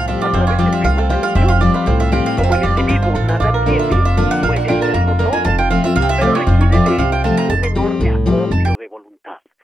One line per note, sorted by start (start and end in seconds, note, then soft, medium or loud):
0.00 0.13 C2 medium
0.00 0.31 A2 medium
0.00 1.23 F3 medium
0.00 0.34 C4 medium
0.08 0.32 F3 medium
0.08 0.32 G3 medium
0.08 0.33 C4 medium
0.08 0.22 F4 medium
0.08 0.33 G4 medium
0.08 0.21 E5 medium
0.21 0.48 F4 medium
0.21 0.33 D5 loud
0.33 0.64 F1 medium
0.33 0.82 F2 medium
0.33 0.59 C4 medium
0.33 0.46 C5 medium
0.47 0.73 F4 medium
0.47 0.58 C#5 medium
0.58 0.83 F3 loud
0.58 0.83 G3 medium
0.58 0.98 C4 medium
0.58 0.84 C4 medium
0.58 0.84 G4 medium
0.58 0.72 D5 medium
0.72 0.84 F4 medium
0.72 0.84 E5 medium
0.84 1.15 C2 medium
0.84 1.33 A2 medium
0.84 1.10 F4 medium
0.84 0.98 F5 loud
0.98 1.36 C4 medium
0.98 1.10 A4 medium
1.09 1.34 F3 medium
1.09 1.34 G3 medium
1.09 1.35 C4 medium
1.09 1.24 F4 medium
1.09 1.35 G4 medium
1.09 1.23 C5 medium
1.23 1.49 F4 medium
1.23 1.35 F5 loud
1.35 1.67 F1 medium
1.35 1.85 F2 medium
1.35 1.72 C4 medium
1.35 1.48 E5 medium
1.48 1.62 F4 medium
1.48 1.60 F5 loud
1.61 1.86 F3 medium
1.61 1.86 G3 medium
1.61 1.86 C4 medium
1.61 1.75 F4 medium
1.61 1.86 G4 loud
1.61 1.74 D5 medium
1.74 2.00 F4 medium
1.74 1.86 B4 medium
1.86 2.18 C2 medium
1.86 2.36 A2 loud
1.86 2.23 C4 medium
1.86 2.00 C5 medium
2.00 2.12 F4 medium
2.00 2.12 E5 medium
2.12 2.37 F3 medium
2.12 2.37 G3 medium
2.12 2.37 C4 medium
2.12 2.51 F4 medium
2.12 2.37 G4 loud
2.12 2.26 G5 medium
2.26 2.38 C4 medium
2.26 2.38 F5 loud
2.37 2.54 F1 medium
2.37 2.86 F2 medium
2.37 2.43 A#3 medium
2.37 2.51 E5 medium
2.43 2.64 C4 medium
2.51 2.63 F4 medium
2.51 2.63 F5 loud
2.63 2.86 F1 medium
2.63 2.76 F3 medium
2.63 2.77 G3 medium
2.63 2.77 C4 medium
2.63 2.77 F4 medium
2.63 2.76 G4 loud
2.63 2.77 D5 medium
2.77 2.90 C4 soft
2.77 3.02 F4 medium
2.77 2.89 G4 medium
2.77 2.89 B4 medium
2.89 3.11 G1 medium
2.89 3.14 G2 medium
2.89 4.29 F3 medium
2.89 3.02 C5 medium
3.02 3.14 F4 medium
3.15 3.37 A1 medium
3.15 3.40 A2 medium
3.15 3.28 F4 medium
3.15 3.28 A4 medium
3.28 3.40 F4 soft
3.28 3.40 C5 medium
3.40 3.71 A#1 medium
3.40 3.90 A#2 medium
3.40 3.79 F4 medium
3.40 3.48 D5 medium
3.54 3.89 A#4 medium
3.66 3.91 D3 medium
3.66 3.91 A#3 medium
3.66 3.91 D4 medium
3.66 3.91 F4 medium
3.79 4.05 F4 medium
3.79 3.91 E5 medium
3.92 4.23 F1 medium
3.92 4.41 F2 loud
3.92 4.28 A#3 medium
3.92 4.05 D5 medium
4.05 4.67 F4 medium
4.05 4.17 E5 loud
4.17 4.42 D3 medium
4.17 4.42 A#3 medium
4.17 4.54 D4 medium
4.17 4.42 D4 loud
4.17 4.42 F4 loud
4.17 4.31 F5 medium
4.31 4.42 A#3 medium
4.31 4.43 F#5 loud
4.43 4.74 A#1 medium
4.43 4.92 A#2 medium
4.43 4.79 A#3 medium
4.43 4.56 F5 medium
4.56 4.92 D4 medium
4.56 4.68 F#5 medium
4.68 4.93 D3 medium
4.68 4.93 A#3 medium
4.68 4.93 D4 medium
4.68 5.07 F4 medium
4.68 4.94 F4 medium
4.68 4.82 G5 medium
4.81 5.17 A#4 medium
4.81 4.94 A5 medium
4.94 5.25 F1 medium
4.94 5.43 F2 medium
4.94 5.30 A#3 medium
4.94 5.02 A#5 medium
5.07 5.45 F4 medium
5.19 5.32 D3 medium
5.19 5.32 A#3 medium
5.19 5.33 D4 medium
5.19 5.31 F4 loud
5.19 5.45 A#4 medium
5.33 5.45 A#3 medium
5.33 5.45 D4 medium
5.33 5.44 F4 medium
5.33 5.44 G#5 loud
5.45 5.76 F1 medium
5.45 5.94 F2 medium
5.45 5.58 F4 medium
5.45 5.58 A5 loud
5.58 5.84 F4 medium
5.58 5.70 G5 loud
5.70 5.84 F3 medium
5.70 5.84 A3 medium
5.70 5.96 C4 medium
5.70 5.84 C4 medium
5.70 5.83 F4 medium
5.70 5.84 F5 loud
5.84 5.97 C4 medium
5.84 5.96 F4 medium
5.84 6.09 F4 medium
5.84 5.95 E5 loud
5.96 6.27 C2 medium
5.96 6.45 C3 medium
5.96 6.02 A#3 medium
5.96 6.09 F5 loud
6.02 6.22 C4 medium
6.09 6.21 F4 medium
6.09 6.21 E5 loud
6.21 6.35 F3 medium
6.21 6.35 A3 medium
6.21 6.35 C4 loud
6.21 6.46 F4 medium
6.21 6.34 F4 loud
6.21 6.35 D5 medium
6.35 6.70 C4 medium
6.35 6.48 C4 medium
6.35 6.47 F4 medium
6.35 6.46 C#5 loud
6.47 6.78 F1 loud
6.47 6.97 F2 medium
6.47 6.84 F4 medium
6.47 6.60 C5 medium
6.61 6.72 C#5 medium
6.72 6.86 F3 medium
6.72 6.87 A3 medium
6.72 6.97 C4 medium
6.72 6.87 C4 loud
6.72 6.86 F4 loud
6.72 6.86 D5 medium
6.86 6.99 C4 medium
6.86 7.11 F4 medium
6.86 6.99 F4 medium
6.86 6.98 E5 loud
6.98 7.29 C2 medium
6.98 7.48 C3 medium
6.98 7.35 C4 medium
6.98 7.12 F5 medium
7.12 7.23 F4 medium
7.12 7.24 G5 loud
7.24 7.49 F3 medium
7.24 7.49 A3 medium
7.24 7.49 C4 medium
7.24 7.50 F4 medium
7.24 7.50 F4 loud
7.24 7.37 A5 medium
7.37 7.50 C4 medium
7.37 7.49 A#5 loud
7.49 7.81 F1 medium
7.49 7.98 F2 medium
7.49 7.63 A5 loud
7.63 7.70 C6 loud
7.75 7.99 F3 medium
7.75 8.00 G3 medium
7.75 8.00 C4 medium
7.75 8.00 G4 medium
8.00 8.31 C2 medium
8.00 8.49 A2 loud
8.26 8.50 F3 medium
8.26 8.50 G3 medium
8.26 8.51 C4 loud
8.26 8.51 G4 loud
8.51 8.75 F1 medium
8.51 8.75 F2 medium
8.51 8.65 A5 medium
8.65 8.75 G5 medium